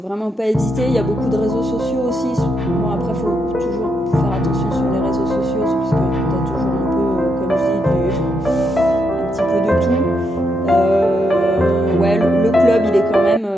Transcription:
0.55 C2
0.87 E3
1.18 C4
1.49 E4
1.79 C5
2.08 E4
2.38 C2
2.67 F3
2.98 B3
3.26 F4
3.55 B4
3.84 F4
4.13 C2
4.42 E3
4.71 C4
5.01 E4
5.30 C5
5.62 E4
5.92 C2
6.24 E3
6.55 C4
6.86 E4
7.18 C5
7.50 E4 D5
7.84 C2 C5
8.16 E3
8.45 C4 D5
8.76 E4 E5
9.09 G4
9.38 E4 D5
9.68 F2 C5
10.04 F3
10.37 C4
10.68 F4 F5
11.02 A4
11.30 F4 D5
11.57 F2 C5
11.93 F3
12.21 C4 D5
12.54 F4 E5
12.85 G#4
13.14 F4 D5

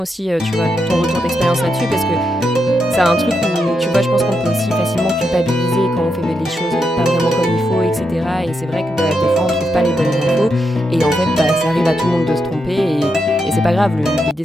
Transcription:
0.40 A2 G4
0.53 A4
0.65 E3 A3 C4
0.77 B4
0.90 E2 C5
1.04 B4
1.09 C5
1.15 E3 A3 C4 B4
1.29 C5
1.41 C3 C5
1.54 A4
1.65 G3 C4 E4
1.79 G4
1.90 G2 A4
2.16 G3 C4 E4
2.40 B2 B4
2.55 C5
2.67 F#3 B3 D4
2.80 D#5
2.92 F#2 E5
3.06 D#5
3.16 F#3 B3 D4
3.31 E5
3.42 E3 E5
3.56 C5
3.66 B3 E4 G#4
3.82 B4
3.94 B2 C5
4.19 B3 E4 G#4 D#5
4.32 E5
4.44 A2 D#5
4.59 E5
4.69 C4 E4 A4 D#5
4.94 E2 E5
5.09 E5
5.20 C4 E4 A4 C5
5.46 B2 B4
5.71 B3 D#4 A4
5.96 F#2
6.22 B3 D#4 A4
6.45 E3 G4
6.57 A4
6.71 B3 E4 G#4
6.82 B4
6.97 B2
7.06 C5
7.20 B3 E4 G#4 B4
7.31 B4
7.43 A4
7.48 A2
7.72 A3 C4 E4
7.96 E2
8.21 A3 C4 E4
8.47 C3
8.72 G3 C4 E4
8.97 G2 B4
9.11 C5
9.22 G3 C4 E4
9.36 E5
9.48 F#2 E5
9.61 C5
9.74 F#3 A#3 E4
9.85 B4
9.97 C#3 C5
10.05 C5
10.12 C5
10.21 F#3 C5
10.26 A#3 E4 C5
10.37 C5
10.50 B2
10.75 F#3 B3 D#4
11.00 F#2 A4
11.12 B4
11.26 F#3 B3 D#4
11.36 D#5 E5
11.49 E3 D#5
11.61 B4
11.76 B3 E4 G#4
11.85 A4
11.99 B2 B4
12.26 B3 E4 G#4
12.52 C3
12.77 C4 E4 G4
13.02 G2 D#5
13.15 E5
13.26 C4 E4 G4
13.39 G5
13.52 A2
13.77 C4 E4 A4
14.03 E2 D#5
14.18 E5
14.26 C4 E4 A4

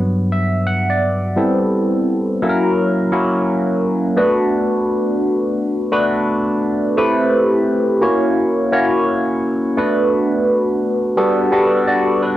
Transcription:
Already playing: G2 F#3 B3
0.32 E5
0.67 F#5
0.90 D5
1.36 G3 B3 C4 E4 A4
2.42 F#3 A#3 C#4 E4 A4
2.49 A#4
3.12 F#3 A#3 C#4 E4 F#4
4.16 A3 B3 D4 F#4 B4
5.92 A3 B3 D4 F#4 B4
6.97 A3 C4 E4 G4 B4
8.01 A#3 C#4 E4 F#4 C#5
8.72 A#3 C#4 E4 F#4 C#5
9.77 A3 B3 D4 F#4 B4
11.17 G3 B3 D4 F#4 A4
11.52 G3 B3 D4 F#4 A4
11.87 F#4 D5
12.23 D4 B4

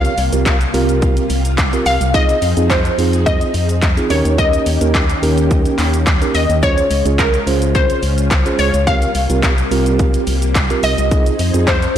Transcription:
Already playing: C3 G3 A#3 C4 F4 G4 A#4 F5
0.05 closed hi-hat, shaker
0.18 C2, open hi-hat, shaker
0.33 C2 C4 F4 G4 A#4, closed hi-hat, shaker
0.46 kick, clap, closed hi-hat, shaker
0.61 closed hi-hat, shaker
0.74 C2 C4 F4 G4 A#4, open hi-hat, shaker
0.89 closed hi-hat, shaker
1.02 kick, closed hi-hat, shaker
1.17 closed hi-hat, shaker
1.30 C2, open hi-hat, shaker
1.45 closed hi-hat, shaker
1.58 kick, clap, closed hi-hat, shaker
1.73 C4 F4 G4 A#4, closed hi-hat, shaker
1.86 C2 F5, open hi-hat, shaker
2.01 C2, closed hi-hat, shaker
2.14 F3 C4 D#4 F4 G#4 D#5, kick, closed hi-hat, shaker
2.29 closed hi-hat, shaker
2.42 F2, open hi-hat, shaker
2.57 F2 C4 D#4 F4 G#4, closed hi-hat, shaker
2.70 C5, kick, clap, closed hi-hat, shaker
2.85 closed hi-hat, shaker
2.98 F2 C4 D#4 F4 G#4, open hi-hat, shaker
3.13 closed hi-hat, shaker
3.26 D#5, kick, closed hi-hat, shaker
3.41 closed hi-hat, shaker
3.54 F2, open hi-hat, shaker
3.69 closed hi-hat, shaker
3.82 kick, clap, closed hi-hat, shaker
3.97 C4 D#4 F4 G#4, closed hi-hat, shaker
4.10 D#2 D#3 A#3 C#4 D#4 G4 A#4 C#5, open hi-hat, shaker
4.25 D#2, closed hi-hat, shaker
4.38 D#5, kick, closed hi-hat, shaker
4.53 closed hi-hat, shaker
4.66 D#2, open hi-hat, shaker
4.81 D#2 C#4 D#4 G4 A#4, closed hi-hat, shaker
4.95 kick, clap, closed hi-hat, shaker
5.09 closed hi-hat, shaker
5.22 D#2 C#4 D#4 G4 A#4, open hi-hat, shaker
5.38 closed hi-hat, shaker
5.51 kick, closed hi-hat, shaker
5.65 closed hi-hat, shaker
5.78 D#2, clap, open hi-hat, shaker
5.94 closed hi-hat, shaker
6.07 kick, clap, closed hi-hat, shaker
6.21 C#4 D#4 G4 A#4, closed hi-hat, shaker
6.35 D#2 D#5, open hi-hat, shaker
6.50 D#2, closed hi-hat, shaker
6.63 C#3 G#3 C#4 F4 G#4 C5 C#5, kick, closed hi-hat, shaker
6.78 closed hi-hat, shaker
6.91 C#2, open hi-hat, shaker
7.05 C#2 C#4 F4 G#4 C#5, closed hi-hat, shaker
7.19 A#4, kick, clap, closed hi-hat, shaker
7.34 closed hi-hat, shaker
7.47 C#2 C#4 F4 G#4 C5, open hi-hat, shaker
7.62 closed hi-hat, shaker
7.75 C5, kick, closed hi-hat, shaker
7.90 closed hi-hat, shaker
8.03 C#2, open hi-hat, shaker
8.18 closed hi-hat, shaker
8.31 kick, clap, closed hi-hat, shaker
8.46 C#4 F4 G#4 C5, closed hi-hat, shaker
8.59 C#2 C#5, open hi-hat, shaker
8.74 C#2, closed hi-hat, shaker
8.87 C3 G3 A#3 C4 F4 G4 A#4 F5, kick, closed hi-hat, shaker
9.02 closed hi-hat, shaker
9.15 C2, open hi-hat, shaker
9.30 C2 C4 F4 G4 A#4, closed hi-hat, shaker
9.43 kick, clap, closed hi-hat, shaker
9.58 closed hi-hat, shaker
9.71 C2 C4 F4 G4 A#4, open hi-hat, shaker
9.86 closed hi-hat, shaker
9.99 kick, closed hi-hat, shaker
10.14 closed hi-hat, shaker
10.27 C2, open hi-hat, shaker
10.42 closed hi-hat, shaker
10.55 kick, clap, closed hi-hat, shaker
10.70 C4 F4 G4 A#4, closed hi-hat, shaker
10.83 C2 D#5, open hi-hat, shaker
10.98 C2, closed hi-hat, shaker
11.11 F3 C4 D#4 F4 G#4, kick, closed hi-hat, shaker
11.26 closed hi-hat, shaker
11.39 F2, open hi-hat, shaker
11.54 F2 C4 D#4 F4 G#4, closed hi-hat, shaker
11.67 C5, kick, clap, closed hi-hat, shaker
11.82 closed hi-hat, shaker

